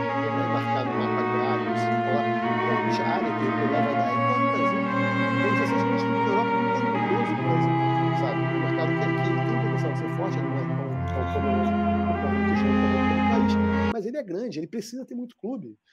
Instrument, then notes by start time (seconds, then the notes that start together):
cello
Already playing: C#4 A#4
0.08 A#2 G#4
0.47 C#4
0.87 A#2 A3 D#4 F#4
1.30 A3
1.68 A#2 F4
2.07 A3
2.44 A#2 D#4 F#4
2.84 A3 F4
3.16 F#4
3.22 A#2 D#4 F4
3.68 A3 C#4
4.08 A#2 C#5
4.51 G3
4.89 A#2 C5
5.32 G3
5.70 A#2 A#4
6.12 G3
6.54 A#2 C#4
6.94 G3 D#4 G#4
7.37 C3 E3 E4 G#4
7.83 E3
8.27 C3 G4
8.72 E3
9.14 C3
9.57 E3
10.02 C3
10.48 E3
10.92 F2 F4
11.34 G#3
11.75 F2
12.15 G#3 G4
12.54 F2 C4 G#4
12.97 G#3
13.33 F2 G#3 A#4
13.73 G#3 C#4